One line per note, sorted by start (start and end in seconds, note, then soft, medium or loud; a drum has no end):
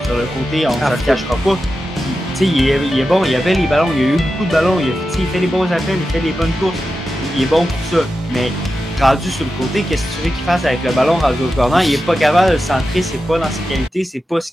0.00 0.35 D3 loud
0.00 1.29 D4 medium
0.00 0.33 A4 medium
0.00 1.29 A4 medium
0.00 0.34 D5 medium
0.05 0.24 D2 loud
0.05 0.36 A3 loud
0.05 0.36 D4 loud
0.05 1.32 E5 medium
0.05 kick loud
0.05 open hi-hat medium
0.36 0.56 D2 medium
0.36 0.67 D3 medium
0.36 0.68 A3 loud
0.36 0.68 D4 loud
0.68 0.88 D2 loud
0.68 0.98 D3 medium
0.68 0.99 A3 medium
0.68 0.99 D4 loud
0.68 snare loud
0.68 open hi-hat medium
0.99 1.19 D2 medium
0.99 1.29 D3 medium
0.99 1.30 A3 medium
0.99 1.30 D4 loud
0.99 kick medium
1.30 1.51 F1 medium
1.30 1.61 F2 loud
1.30 1.62 C3 loud
1.30 1.62 F3 loud
1.30 2.59 F4 medium
1.30 2.59 G5 medium
1.30 kick medium
1.30 open hi-hat medium
1.34 2.59 C5 medium
1.62 1.83 C2 medium
1.62 1.94 F2 loud
1.62 1.94 C3 loud
1.62 1.95 F3 loud
1.62 kick medium
1.95 2.15 D2 medium
1.95 2.26 F2 medium
1.95 2.26 C3 loud
1.95 2.27 F3 loud
1.95 snare loud
1.95 open hi-hat medium
2.27 2.47 C2 medium
2.27 2.57 F2 medium
2.27 2.57 C3 medium
2.27 2.58 F3 medium
2.44 snare soft
2.59 2.79 A1 loud
2.59 2.90 A2 loud
2.59 2.91 E3 loud
2.59 2.91 A3 loud
2.59 3.55 A3 medium
2.59 3.54 E4 medium
2.59 2.89 A4 medium
2.59 2.89 C5 loud
2.59 3.55 C5 medium
2.59 kick loud
2.59 open hi-hat medium
2.91 3.11 A1 medium
2.91 3.21 A2 medium
2.91 3.22 E3 medium
2.91 3.23 A3 medium
2.91 3.21 A4 medium
2.91 3.24 D5 medium
3.22 3.42 F#1 loud
3.22 3.53 A2 loud
3.22 3.53 E3 loud
3.22 3.54 A3 loud
3.22 3.53 C5 medium
3.22 3.57 E5 loud
3.22 snare loud
3.22 open hi-hat medium
3.54 3.74 G1 medium
3.54 3.85 G2 loud
3.54 3.86 D3 loud
3.54 3.87 G3 loud
3.54 5.13 G3 medium
3.54 5.12 D4 medium
3.54 5.12 A4 medium
3.54 3.84 D5 medium
3.54 3.85 G5 loud
3.54 kick loud
3.86 4.06 D2 medium
3.86 4.17 G2 medium
3.86 4.18 D3 loud
3.86 4.19 G3 loud
3.86 4.16 G4 medium
3.86 4.18 D5 loud
3.86 open hi-hat medium
4.19 4.38 D2 medium
4.19 4.49 G2 loud
4.19 4.50 D3 loud
4.19 4.50 G3 loud
4.19 4.49 B4 medium
4.19 4.50 E5 medium
4.19 kick medium
4.50 4.70 F1 medium
4.50 4.82 G2 medium
4.50 4.83 D3 medium
4.50 4.84 G3 loud
4.50 4.81 G4 medium
4.50 4.83 D5 medium
4.50 snare loud
4.50 open hi-hat medium
4.83 5.02 E2 medium
4.83 5.13 G2 medium
4.83 5.12 D3 medium
4.83 5.13 G3 loud
4.83 5.42 F4 medium
4.83 5.42 A4 medium
5.13 5.34 D2 loud
5.13 5.45 D3 medium
5.13 5.46 A3 medium
5.13 6.40 D4 medium
5.13 5.46 D4 loud
5.13 6.40 A4 medium
5.13 6.40 E5 medium
5.13 kick loud
5.13 open hi-hat medium
5.47 5.66 D2 medium
5.47 5.77 D3 medium
5.47 5.78 A3 medium
5.47 5.78 D4 medium
5.78 5.98 D2 loud
5.78 6.08 D3 loud
5.78 6.09 A3 loud
5.78 6.10 D4 loud
5.78 snare loud
5.78 open hi-hat medium
6.10 6.29 B1 medium
6.10 6.40 D3 medium
6.10 6.40 A3 medium
6.10 6.40 D4 medium
6.10 kick medium
6.42 6.61 A1 medium
6.42 6.73 A2 loud
6.42 6.73 E3 loud
6.42 6.74 A3 loud
6.42 7.67 A3 medium
6.42 7.68 E4 medium
6.42 7.68 B4 medium
6.42 kick medium
6.42 snare medium
6.74 6.93 E1 medium
6.74 7.04 A2 loud
6.74 7.05 E3 loud
6.74 7.05 A3 loud
6.74 snare medium
7.05 7.25 G1 medium
7.05 7.37 A2 medium
7.05 7.37 E3 medium
7.05 7.38 A3 medium
7.05 snare medium
7.23 snare medium
7.38 7.57 E1 medium
7.38 7.68 A2 medium
7.38 7.68 E3 medium
7.38 7.68 A3 loud
7.38 snare loud
7.55 snare medium
7.69 7.99 A1 loud
7.69 8.00 A2 medium
7.69 8.01 E3 loud
7.69 9.27 A3 medium
7.69 8.01 A3 loud
7.69 9.27 E4 medium
7.69 9.27 B4 medium
7.69 kick loud
7.69 crash loud
8.02 8.31 A1 medium
8.02 8.27 A2 medium
8.02 8.27 E3 medium
8.02 open hi-hat medium
8.33 8.63 G1 loud
8.33 8.64 G2 loud
8.33 8.64 D3 loud
8.33 8.65 G3 loud
8.33 snare loud
8.33 open hi-hat medium
8.64 8.95 A1 medium
8.64 8.96 A2 medium
8.64 8.96 E3 medium
8.64 8.96 A3 loud
8.64 kick loud
8.64 open hi-hat medium
8.97 9.27 A1 medium
8.97 9.23 A2 medium
8.97 9.23 E3 medium
8.97 kick medium
8.97 open hi-hat medium
9.28 9.89 G1 medium
9.28 9.92 G2 medium
9.28 9.92 D3 loud
9.28 9.92 G3 medium
9.28 9.92 D4 medium
9.28 9.92 A4 medium
9.28 open hi-hat medium
9.61 snare loud
9.61 open hi-hat medium
9.93 10.22 A1 loud
9.93 10.24 A2 loud
9.93 10.24 E3 medium
9.93 10.25 A3 loud
9.93 kick loud
9.93 crash loud
10.23 10.84 C2 loud
10.23 10.87 C3 medium
10.23 10.88 G3 medium
10.23 10.87 C4 medium
10.23 10.88 C4 loud
10.23 10.87 G4 medium
10.23 10.87 D5 medium
10.23 kick loud
10.56 open hi-hat medium
10.87 11.18 D2 medium
10.87 11.19 D3 medium
10.87 13.88 A3 medium
10.87 11.19 A3 medium
10.87 11.20 D4 medium
10.87 13.88 E4 medium
10.87 13.88 B4 medium
10.87 snare loud
10.87 open hi-hat medium
11.19 11.50 E2 medium
11.19 11.51 E3 medium
11.19 11.51 B3 loud
11.19 11.51 E4 loud
11.19 kick loud
11.19 open hi-hat medium
11.52 11.82 A1 medium
11.52 11.77 A2 medium
11.52 11.78 E3 medium
11.52 kick medium
11.52 open hi-hat medium
11.84 12.44 A1 medium
11.84 12.47 A2 medium
11.84 12.47 E3 medium
11.84 12.48 A3 loud
11.84 open hi-hat medium
12.16 snare loud
12.16 open hi-hat medium
12.48 12.78 G1 loud
12.48 12.79 G2 medium
12.48 12.79 D3 loud
12.48 12.79 G3 loud
12.48 kick loud
12.48 open hi-hat medium
12.79 13.10 A1 medium
12.79 13.10 A2 medium
12.79 13.11 E3 medium
12.79 13.11 A3 loud
12.79 kick loud
12.79 open hi-hat medium
13.11 13.41 A1 medium
13.11 13.37 A2 medium
13.11 13.38 E3 medium
13.11 open hi-hat medium
13.43 13.73 G1 medium
13.43 13.75 G2 loud
13.43 13.75 D3 loud
13.43 13.75 G3 loud
13.43 snare loud
13.43 open hi-hat medium
13.75 13.88 A1 medium
13.75 13.88 A2 medium
13.75 13.88 E3 loud
13.75 13.88 A3 loud
13.75 kick loud
13.75 open hi-hat medium